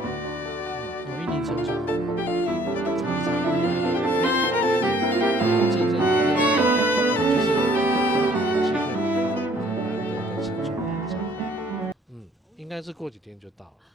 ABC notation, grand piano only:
X:1
M:6/8
L:1/8
Q:3/8=101
K:D
V:1 name="Grand piano"
D,, D A f d F | [K:Dm] D,, [DFA] [DFA] [DFA] [DFA] [DFA] | E,, [^CGA] [CGA] F,, [DFA] [DFA] | F,, [CFA] [CFA] [CFA] [CFA] [CFA] |
G,, [CEB] [CEB] A,, [CFA] [CFA] | [K:D] F,, [A,DA] [A,DA] [A,DA] [A,DA] [A,DA] | E,, [A,CG] [A,CG] [A,CG] [A,CG] [A,CG] | F,, [A,DF] [A,DF] G,, [B,EB] [B,EB] |
A,, [DFA] [DFA] A,, [CEA] [CEA] | D,, A, A f A F |]